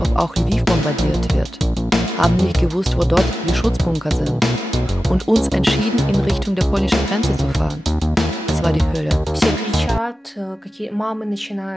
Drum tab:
HH |xxxxxxxxxxxxxxxx|xxxxxxxxxxxxxxxx|xxxxxxxxxxxxxxxx|xxxxxxxxxxxxxxxx|
SD |----o-------o---|----o-------o---|----o-------o---|----o-------o---|
BD |o-------o-o-----|o-------o-o-----|o-------o-o-----|o-------o-o-----|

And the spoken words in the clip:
ob auch Lviv bombardiert wird, haben nicht gewusst, wo dort die Schutzbunker sind und uns entschieden, in Richtung der polnischen Grenze zu fahren. Es war die Hölle.